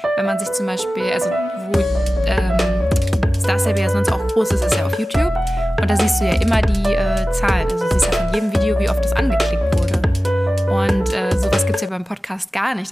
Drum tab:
CC |--------------------------------|x-------------------------------|--------------------------------|--------------------------------|
HH |--------------------------------|x-----x---------x-----xxxxx---x-|x-----x-----x---x---x-x-----o---|x-----x---------x-----xxxxx---x-|
SD |--------------------------------|------------r---o-----------r---|------------r-----------o---r---|------------r---o-----------r---|
BD |--------------------------------|o---------------------o---o-o---|------------o-------o-----------|o---------------------o---o-o---|

CC |--------------------------------|--------------------------------|--------------------------------|
HH |x-----x-----x---x---x-x-----o---|x-----x---------x-----xxxxx---x-|x-----x-----x---x---x-x-----o---|
SD |------------r---------o-o---r---|------------r---o-----------r---|------------r-----------o---r---|
BD |------------o-------o-----------|o---------------------o---o-o---|------------o-------o-----------|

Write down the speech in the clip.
wenn man sich zum Beispiel, also wo ähm, Star Stable ja sonst auch groß ist, ist ja auf YouTube. Und da siehst du ja immer die äh, Zahlen. Also du siehst ja von jedem Video, wie oft das angeklickt wurde. Und äh, sowas gibt es ja beim Podcast gar nicht.